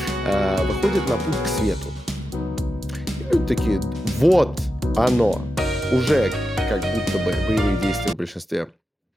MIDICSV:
0, 0, Header, 1, 5, 480
1, 0, Start_track
1, 0, Tempo, 500083
1, 1513, Time_signature, 4, 2, 24, 8
1, 7802, End_track
2, 0, Start_track
2, 0, Title_t, "Lead electric guitar"
2, 0, Program_c, 0, 29
2, 0, Note_on_c, 0, 66, 69
2, 993, Note_off_c, 0, 66, 0
2, 5364, Note_on_c, 0, 70, 91
2, 6085, Note_on_c, 0, 73, 87
2, 6099, Note_off_c, 0, 70, 0
2, 6315, Note_off_c, 0, 73, 0
2, 6319, Note_on_c, 0, 75, 103
2, 6383, Note_off_c, 0, 75, 0
2, 6566, Note_on_c, 0, 75, 96
2, 7274, Note_off_c, 0, 75, 0
2, 7278, Note_on_c, 0, 77, 110
2, 7342, Note_off_c, 0, 77, 0
2, 7512, Note_on_c, 0, 77, 104
2, 7802, Note_off_c, 0, 77, 0
2, 7802, End_track
3, 0, Start_track
3, 0, Title_t, "Grand piano"
3, 0, Program_c, 1, 0
3, 0, Control_c, 1, 64, 127
3, 0, Note_on_c, 1, 44, 55
3, 0, Note_on_c, 1, 59, 64
3, 0, Note_on_c, 1, 66, 56
3, 0, Note_on_c, 1, 68, 62
3, 0, Note_on_c, 1, 73, 70
3, 78, Note_off_c, 1, 59, 0
3, 78, Note_off_c, 1, 66, 0
3, 78, Note_on_c, 1, 59, 73
3, 78, Note_on_c, 1, 66, 69
3, 82, Note_off_c, 1, 68, 0
3, 82, Note_on_c, 1, 68, 70
3, 85, Note_off_c, 1, 73, 0
3, 85, Note_on_c, 1, 73, 87
3, 279, Note_off_c, 1, 44, 0
3, 280, Note_off_c, 1, 59, 0
3, 280, Note_off_c, 1, 66, 0
3, 282, Note_off_c, 1, 68, 0
3, 283, Note_off_c, 1, 73, 0
3, 319, Note_on_c, 1, 59, 74
3, 319, Note_on_c, 1, 73, 87
3, 321, Note_on_c, 1, 68, 72
3, 324, Note_on_c, 1, 66, 74
3, 520, Note_off_c, 1, 59, 0
3, 521, Note_off_c, 1, 73, 0
3, 522, Note_off_c, 1, 68, 0
3, 523, Note_off_c, 1, 66, 0
3, 549, Note_on_c, 1, 59, 79
3, 551, Note_on_c, 1, 68, 74
3, 552, Note_on_c, 1, 66, 75
3, 552, Note_on_c, 1, 73, 95
3, 755, Note_off_c, 1, 59, 0
3, 756, Note_off_c, 1, 68, 0
3, 757, Note_off_c, 1, 66, 0
3, 757, Note_off_c, 1, 73, 0
3, 794, Note_on_c, 1, 59, 107
3, 794, Note_on_c, 1, 66, 91
3, 798, Note_on_c, 1, 68, 96
3, 800, Note_on_c, 1, 70, 123
3, 998, Note_off_c, 1, 59, 0
3, 998, Note_off_c, 1, 66, 0
3, 1000, Note_off_c, 1, 68, 0
3, 1001, Note_off_c, 1, 70, 0
3, 1026, Note_on_c, 1, 59, 105
3, 1027, Note_on_c, 1, 68, 94
3, 1028, Note_on_c, 1, 66, 93
3, 1029, Note_on_c, 1, 73, 109
3, 1234, Note_off_c, 1, 59, 0
3, 1235, Note_off_c, 1, 66, 0
3, 1235, Note_off_c, 1, 68, 0
3, 1235, Note_off_c, 1, 73, 0
3, 1268, Note_on_c, 1, 59, 77
3, 1269, Note_on_c, 1, 66, 76
3, 1270, Note_on_c, 1, 68, 75
3, 1271, Note_on_c, 1, 73, 88
3, 1475, Note_off_c, 1, 59, 0
3, 1475, Note_off_c, 1, 66, 0
3, 1476, Note_off_c, 1, 68, 0
3, 1476, Note_off_c, 1, 73, 0
3, 1524, Control_c, 1, 64, 0
3, 1704, Control_c, 1, 64, 127
3, 2230, Note_on_c, 1, 54, 50
3, 2234, Note_on_c, 1, 59, 45
3, 2241, Note_on_c, 1, 63, 56
3, 2915, Note_off_c, 1, 54, 0
3, 2917, Note_off_c, 1, 59, 0
3, 2921, Note_off_c, 1, 63, 0
3, 3190, Note_on_c, 1, 54, 47
3, 3192, Note_on_c, 1, 59, 42
3, 3198, Note_on_c, 1, 63, 53
3, 3407, Note_off_c, 1, 54, 0
3, 3408, Note_off_c, 1, 59, 0
3, 3412, Note_off_c, 1, 63, 0
3, 3430, Note_on_c, 1, 54, 52
3, 3434, Note_on_c, 1, 59, 48
3, 3443, Note_on_c, 1, 63, 56
3, 4115, Note_off_c, 1, 54, 0
3, 4117, Note_off_c, 1, 59, 0
3, 4122, Note_off_c, 1, 63, 0
3, 4631, Note_on_c, 1, 54, 49
3, 4635, Note_on_c, 1, 59, 43
3, 4638, Note_on_c, 1, 63, 51
3, 4847, Note_off_c, 1, 54, 0
3, 4850, Note_off_c, 1, 59, 0
3, 4851, Note_off_c, 1, 63, 0
3, 5349, Note_on_c, 1, 61, 91
3, 5351, Note_on_c, 1, 63, 82
3, 5351, Note_on_c, 1, 66, 85
3, 5352, Note_on_c, 1, 49, 66
3, 5352, Note_on_c, 1, 70, 78
3, 5356, Note_on_c, 1, 75, 103
3, 5362, Control_c, 1, 64, 0
3, 5515, Control_c, 1, 64, 127
3, 5555, Note_off_c, 1, 61, 0
3, 5556, Note_off_c, 1, 63, 0
3, 5556, Note_off_c, 1, 66, 0
3, 5557, Note_off_c, 1, 70, 0
3, 5558, Note_off_c, 1, 75, 0
3, 5589, Note_on_c, 1, 63, 62
3, 5590, Note_on_c, 1, 61, 70
3, 5590, Note_on_c, 1, 70, 66
3, 5592, Note_on_c, 1, 66, 60
3, 5594, Note_on_c, 1, 75, 77
3, 5795, Note_off_c, 1, 61, 0
3, 5795, Note_off_c, 1, 63, 0
3, 5796, Note_off_c, 1, 70, 0
3, 5797, Note_off_c, 1, 66, 0
3, 5798, Note_off_c, 1, 75, 0
3, 5823, Note_on_c, 1, 61, 69
3, 5824, Note_on_c, 1, 66, 65
3, 5825, Note_on_c, 1, 63, 60
3, 5825, Note_on_c, 1, 70, 64
3, 5829, Note_on_c, 1, 75, 74
3, 6032, Note_off_c, 1, 61, 0
3, 6032, Note_off_c, 1, 66, 0
3, 6033, Note_off_c, 1, 63, 0
3, 6033, Note_off_c, 1, 70, 0
3, 6034, Note_off_c, 1, 49, 0
3, 6035, Note_off_c, 1, 75, 0
3, 6065, Note_on_c, 1, 63, 65
3, 6066, Note_on_c, 1, 61, 74
3, 6068, Note_on_c, 1, 70, 66
3, 6069, Note_on_c, 1, 66, 66
3, 6069, Note_on_c, 1, 75, 79
3, 6273, Note_off_c, 1, 63, 0
3, 6274, Note_off_c, 1, 61, 0
3, 6275, Note_off_c, 1, 66, 0
3, 6275, Note_off_c, 1, 70, 0
3, 6275, Note_off_c, 1, 75, 0
3, 6303, Note_on_c, 1, 63, 91
3, 6305, Note_on_c, 1, 61, 94
3, 6307, Note_on_c, 1, 66, 87
3, 6307, Note_on_c, 1, 70, 92
3, 6309, Note_on_c, 1, 78, 106
3, 6512, Note_off_c, 1, 63, 0
3, 6513, Note_off_c, 1, 61, 0
3, 6514, Note_off_c, 1, 66, 0
3, 6514, Note_off_c, 1, 70, 0
3, 6515, Note_off_c, 1, 78, 0
3, 6546, Note_on_c, 1, 63, 69
3, 6549, Note_on_c, 1, 61, 73
3, 6549, Note_on_c, 1, 70, 66
3, 6551, Note_on_c, 1, 66, 69
3, 6551, Note_on_c, 1, 75, 82
3, 6753, Note_off_c, 1, 63, 0
3, 6755, Note_off_c, 1, 61, 0
3, 6755, Note_off_c, 1, 70, 0
3, 6756, Note_off_c, 1, 66, 0
3, 6756, Note_off_c, 1, 75, 0
3, 6777, Note_on_c, 1, 61, 73
3, 6779, Note_on_c, 1, 70, 66
3, 6782, Note_on_c, 1, 66, 66
3, 6783, Note_on_c, 1, 63, 65
3, 6784, Note_on_c, 1, 75, 79
3, 6989, Note_off_c, 1, 61, 0
3, 6990, Note_off_c, 1, 70, 0
3, 6991, Note_off_c, 1, 66, 0
3, 6992, Note_off_c, 1, 63, 0
3, 6992, Note_off_c, 1, 75, 0
3, 7031, Note_on_c, 1, 70, 69
3, 7032, Note_on_c, 1, 61, 75
3, 7032, Note_on_c, 1, 63, 66
3, 7032, Note_on_c, 1, 66, 68
3, 7032, Note_on_c, 1, 75, 86
3, 7236, Note_off_c, 1, 61, 0
3, 7236, Note_off_c, 1, 63, 0
3, 7236, Note_off_c, 1, 66, 0
3, 7236, Note_off_c, 1, 70, 0
3, 7236, Note_off_c, 1, 75, 0
3, 7270, Note_on_c, 1, 65, 92
3, 7271, Note_on_c, 1, 70, 91
3, 7272, Note_on_c, 1, 46, 64
3, 7274, Note_on_c, 1, 53, 63
3, 7275, Note_on_c, 1, 74, 105
3, 7283, Control_c, 1, 64, 0
3, 7449, Control_c, 1, 64, 127
3, 7476, Note_off_c, 1, 65, 0
3, 7476, Note_off_c, 1, 70, 0
3, 7478, Note_off_c, 1, 74, 0
3, 7512, Note_on_c, 1, 65, 72
3, 7512, Note_on_c, 1, 70, 64
3, 7513, Note_on_c, 1, 74, 76
3, 7716, Note_off_c, 1, 65, 0
3, 7716, Note_off_c, 1, 70, 0
3, 7717, Note_off_c, 1, 74, 0
3, 7748, Note_on_c, 1, 65, 73
3, 7751, Note_on_c, 1, 70, 64
3, 7755, Note_on_c, 1, 74, 77
3, 7802, Note_off_c, 1, 46, 0
3, 7802, Note_off_c, 1, 53, 0
3, 7802, Note_off_c, 1, 65, 0
3, 7802, Note_off_c, 1, 70, 0
3, 7802, Note_off_c, 1, 74, 0
3, 7802, End_track
4, 0, Start_track
4, 0, Title_t, "Fingered electric bass"
4, 0, Program_c, 2, 33
4, 72, Note_on_c, 2, 37, 89
4, 269, Note_off_c, 2, 37, 0
4, 313, Note_on_c, 2, 37, 91
4, 509, Note_off_c, 2, 37, 0
4, 554, Note_on_c, 2, 37, 86
4, 750, Note_off_c, 2, 37, 0
4, 787, Note_on_c, 2, 37, 93
4, 986, Note_off_c, 2, 37, 0
4, 1030, Note_on_c, 2, 39, 83
4, 1228, Note_off_c, 2, 39, 0
4, 1274, Note_on_c, 2, 35, 84
4, 1470, Note_off_c, 2, 35, 0
4, 1514, Note_on_c, 2, 37, 92
4, 1907, Note_off_c, 2, 37, 0
4, 1996, Note_on_c, 2, 37, 96
4, 2192, Note_off_c, 2, 37, 0
4, 2234, Note_on_c, 2, 37, 86
4, 2430, Note_off_c, 2, 37, 0
4, 2476, Note_on_c, 2, 37, 82
4, 2671, Note_off_c, 2, 37, 0
4, 2717, Note_on_c, 2, 37, 92
4, 2912, Note_off_c, 2, 37, 0
4, 2954, Note_on_c, 2, 37, 94
4, 3150, Note_off_c, 2, 37, 0
4, 3195, Note_on_c, 2, 37, 89
4, 3391, Note_off_c, 2, 37, 0
4, 3432, Note_on_c, 2, 37, 90
4, 3826, Note_off_c, 2, 37, 0
4, 3913, Note_on_c, 2, 37, 95
4, 4109, Note_off_c, 2, 37, 0
4, 4155, Note_on_c, 2, 37, 85
4, 4351, Note_off_c, 2, 37, 0
4, 4395, Note_on_c, 2, 37, 91
4, 4591, Note_off_c, 2, 37, 0
4, 4631, Note_on_c, 2, 37, 93
4, 4828, Note_off_c, 2, 37, 0
4, 4877, Note_on_c, 2, 37, 83
4, 5072, Note_off_c, 2, 37, 0
4, 5116, Note_on_c, 2, 37, 84
4, 5311, Note_off_c, 2, 37, 0
4, 5350, Note_on_c, 2, 30, 106
4, 5547, Note_off_c, 2, 30, 0
4, 5594, Note_on_c, 2, 30, 92
4, 5790, Note_off_c, 2, 30, 0
4, 5839, Note_on_c, 2, 30, 102
4, 6033, Note_off_c, 2, 30, 0
4, 6076, Note_on_c, 2, 32, 90
4, 6369, Note_off_c, 2, 32, 0
4, 6549, Note_on_c, 2, 30, 87
4, 6747, Note_off_c, 2, 30, 0
4, 6791, Note_on_c, 2, 30, 100
4, 6988, Note_off_c, 2, 30, 0
4, 7032, Note_on_c, 2, 30, 101
4, 7229, Note_off_c, 2, 30, 0
4, 7269, Note_on_c, 2, 34, 104
4, 7467, Note_off_c, 2, 34, 0
4, 7511, Note_on_c, 2, 34, 96
4, 7708, Note_off_c, 2, 34, 0
4, 7753, Note_on_c, 2, 34, 96
4, 7802, Note_off_c, 2, 34, 0
4, 7802, End_track
5, 0, Start_track
5, 0, Title_t, "Drums"
5, 71, Note_on_c, 9, 38, 95
5, 71, Note_on_c, 9, 42, 83
5, 167, Note_off_c, 9, 38, 0
5, 167, Note_off_c, 9, 42, 0
5, 308, Note_on_c, 9, 42, 62
5, 404, Note_off_c, 9, 42, 0
5, 550, Note_on_c, 9, 38, 48
5, 552, Note_on_c, 9, 42, 85
5, 554, Note_on_c, 9, 36, 84
5, 646, Note_off_c, 9, 38, 0
5, 648, Note_off_c, 9, 42, 0
5, 650, Note_off_c, 9, 36, 0
5, 672, Note_on_c, 9, 38, 51
5, 768, Note_off_c, 9, 38, 0
5, 793, Note_on_c, 9, 42, 63
5, 795, Note_on_c, 9, 38, 62
5, 889, Note_off_c, 9, 42, 0
5, 891, Note_off_c, 9, 38, 0
5, 915, Note_on_c, 9, 38, 57
5, 915, Note_on_c, 9, 42, 57
5, 1011, Note_off_c, 9, 38, 0
5, 1011, Note_off_c, 9, 42, 0
5, 1030, Note_on_c, 9, 42, 73
5, 1031, Note_on_c, 9, 38, 78
5, 1126, Note_off_c, 9, 42, 0
5, 1127, Note_off_c, 9, 38, 0
5, 1152, Note_on_c, 9, 38, 68
5, 1152, Note_on_c, 9, 42, 46
5, 1248, Note_off_c, 9, 38, 0
5, 1248, Note_off_c, 9, 42, 0
5, 1272, Note_on_c, 9, 38, 84
5, 1274, Note_on_c, 9, 46, 63
5, 1367, Note_off_c, 9, 38, 0
5, 1370, Note_off_c, 9, 46, 0
5, 1391, Note_on_c, 9, 38, 78
5, 1487, Note_off_c, 9, 38, 0
5, 1512, Note_on_c, 9, 36, 99
5, 1512, Note_on_c, 9, 49, 81
5, 1513, Note_on_c, 9, 42, 75
5, 1608, Note_off_c, 9, 36, 0
5, 1608, Note_off_c, 9, 49, 0
5, 1609, Note_off_c, 9, 42, 0
5, 1754, Note_on_c, 9, 42, 65
5, 1850, Note_off_c, 9, 42, 0
5, 1876, Note_on_c, 9, 38, 28
5, 1972, Note_off_c, 9, 38, 0
5, 1994, Note_on_c, 9, 42, 86
5, 1995, Note_on_c, 9, 38, 93
5, 2090, Note_off_c, 9, 42, 0
5, 2091, Note_off_c, 9, 38, 0
5, 2229, Note_on_c, 9, 42, 61
5, 2325, Note_off_c, 9, 42, 0
5, 2474, Note_on_c, 9, 36, 83
5, 2477, Note_on_c, 9, 42, 85
5, 2570, Note_off_c, 9, 36, 0
5, 2573, Note_off_c, 9, 42, 0
5, 2712, Note_on_c, 9, 42, 65
5, 2808, Note_off_c, 9, 42, 0
5, 2831, Note_on_c, 9, 42, 53
5, 2927, Note_off_c, 9, 42, 0
5, 2949, Note_on_c, 9, 42, 75
5, 2950, Note_on_c, 9, 38, 99
5, 3045, Note_off_c, 9, 42, 0
5, 3046, Note_off_c, 9, 38, 0
5, 3194, Note_on_c, 9, 36, 88
5, 3194, Note_on_c, 9, 42, 60
5, 3290, Note_off_c, 9, 36, 0
5, 3290, Note_off_c, 9, 42, 0
5, 3431, Note_on_c, 9, 36, 100
5, 3432, Note_on_c, 9, 42, 80
5, 3527, Note_off_c, 9, 36, 0
5, 3528, Note_off_c, 9, 42, 0
5, 3669, Note_on_c, 9, 42, 70
5, 3765, Note_off_c, 9, 42, 0
5, 3790, Note_on_c, 9, 38, 29
5, 3886, Note_off_c, 9, 38, 0
5, 3909, Note_on_c, 9, 42, 81
5, 3910, Note_on_c, 9, 38, 97
5, 4005, Note_off_c, 9, 42, 0
5, 4006, Note_off_c, 9, 38, 0
5, 4144, Note_on_c, 9, 42, 67
5, 4240, Note_off_c, 9, 42, 0
5, 4390, Note_on_c, 9, 42, 91
5, 4393, Note_on_c, 9, 36, 84
5, 4486, Note_off_c, 9, 42, 0
5, 4489, Note_off_c, 9, 36, 0
5, 4628, Note_on_c, 9, 42, 65
5, 4630, Note_on_c, 9, 36, 80
5, 4724, Note_off_c, 9, 42, 0
5, 4726, Note_off_c, 9, 36, 0
5, 4748, Note_on_c, 9, 42, 53
5, 4844, Note_off_c, 9, 42, 0
5, 4868, Note_on_c, 9, 42, 73
5, 4869, Note_on_c, 9, 38, 105
5, 4964, Note_off_c, 9, 38, 0
5, 4964, Note_off_c, 9, 42, 0
5, 5113, Note_on_c, 9, 42, 64
5, 5209, Note_off_c, 9, 42, 0
5, 5350, Note_on_c, 9, 36, 106
5, 5351, Note_on_c, 9, 49, 95
5, 5352, Note_on_c, 9, 51, 65
5, 5446, Note_off_c, 9, 36, 0
5, 5447, Note_off_c, 9, 49, 0
5, 5448, Note_off_c, 9, 51, 0
5, 5590, Note_on_c, 9, 51, 56
5, 5686, Note_off_c, 9, 51, 0
5, 5712, Note_on_c, 9, 38, 32
5, 5808, Note_off_c, 9, 38, 0
5, 5829, Note_on_c, 9, 51, 78
5, 5830, Note_on_c, 9, 38, 98
5, 5925, Note_off_c, 9, 51, 0
5, 5926, Note_off_c, 9, 38, 0
5, 6062, Note_on_c, 9, 51, 59
5, 6158, Note_off_c, 9, 51, 0
5, 6311, Note_on_c, 9, 36, 90
5, 6312, Note_on_c, 9, 51, 80
5, 6407, Note_off_c, 9, 36, 0
5, 6408, Note_off_c, 9, 51, 0
5, 6546, Note_on_c, 9, 51, 58
5, 6642, Note_off_c, 9, 51, 0
5, 6672, Note_on_c, 9, 51, 46
5, 6768, Note_off_c, 9, 51, 0
5, 6789, Note_on_c, 9, 51, 67
5, 6790, Note_on_c, 9, 38, 110
5, 6885, Note_off_c, 9, 51, 0
5, 6886, Note_off_c, 9, 38, 0
5, 7031, Note_on_c, 9, 36, 88
5, 7031, Note_on_c, 9, 51, 53
5, 7127, Note_off_c, 9, 36, 0
5, 7127, Note_off_c, 9, 51, 0
5, 7269, Note_on_c, 9, 36, 108
5, 7271, Note_on_c, 9, 51, 66
5, 7365, Note_off_c, 9, 36, 0
5, 7367, Note_off_c, 9, 51, 0
5, 7514, Note_on_c, 9, 51, 57
5, 7610, Note_off_c, 9, 51, 0
5, 7633, Note_on_c, 9, 38, 33
5, 7729, Note_off_c, 9, 38, 0
5, 7751, Note_on_c, 9, 51, 76
5, 7752, Note_on_c, 9, 38, 109
5, 7802, Note_off_c, 9, 38, 0
5, 7802, Note_off_c, 9, 51, 0
5, 7802, End_track
0, 0, End_of_file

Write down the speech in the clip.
э, выходит на путь к свету. И люди такие, вот оно, уже как будто бы боевые действия в большинстве